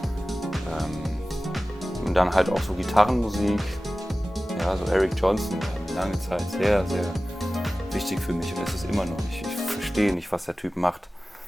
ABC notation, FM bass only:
X:1
M:4/4
L:1/16
Q:"Swing 16ths" 1/4=118
K:A#phr
V:1 name="FM bass" clef=bass
D,,, z A,,, z A,,,4 z2 G,,, z4 D,,, | F,,, z C,, z C,,4 F,,, z C,,4 F,,, z | F,,, z C,, z C,,4 z2 B,,, z4 A,,, | A,,, z E,, z E,,4 A,,, z E,,4 A,,, z |
A,,, z E,, z E,,4 z4 z G,,, z A,,, |]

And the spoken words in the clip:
Ähm, und dann halt auch so Gitarrenmusik. Ja, so Eric Johnson war eine lange Zeit sehr, sehr wichtig für mich und ist es immer noch. Ich, ich verstehe nicht, was der Typ macht.